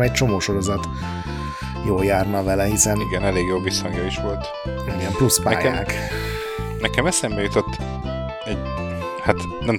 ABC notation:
X:1
M:4/4
L:1/16
Q:1/4=124
K:C
V:1 name="Clarinet"
z16 | z16 | z2 e2 d2 c4 A4 B2 | c2 A8 z6 |
z2 e4 d4 c2 A2 c2 |]
V:2 name="Clean electric guitar"
e2 c c2 d c2 A2 B c2 A c2 | A2 G z2 G A2 c2 e c2 c A2 | G2 B2 A B2 c A2 c2 A c2 f | A2 B2 A G2 z c2 z2 e c2 A |
G2 B2 A B2 c A2 c2 z c2 B |]
V:3 name="Steel-string acoustic guitar"
[G,CEG]2 [CEG]2 z2 [CEG]2 [F,CFA]2 [CFA]2 z2 [CFA]2 | [CEA]2 [EA]2 z2 [EA]2 z2 [EA]2 z2 [EA]2 | [G,CE]2 [CE]2 z2 [CE]2 [CFA]2 [FA]2 z2 [FA]2 | [CEA]2 [EA]2 z2 A2 z2 [EA]2 z2 [EA]2 |
[G,CEG]2 [CEG]2 z2 [CEG]2 [F,CFA]2 [CFA]2 z2 [CF]2 |]
V:4 name="Fingered electric bass" clef=bass
C,,2 z2 E,,3 C,, F,,2 D,,2 z C,,3 | A,,,2 z2 C,,3 A,,,3 G,,,2 z G,,3 | C,,2 C,,2 z2 C,,2 F,,2 z2 F,,2 z B,,, | A,,,2 A,,,2 z2 A,,,2 A,,,2 z2 A,,,2 z B,,, |
C,,2 C,,2 z2 C,,2 F,,2 z2 F,,2 z D,, |]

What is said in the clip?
egy csomó sorozat jól járna vele, hiszen... Igen, elég jó visszhangja is volt. Igen, plusz pályák. Nekem, nekem eszembe jutott egy, hát nem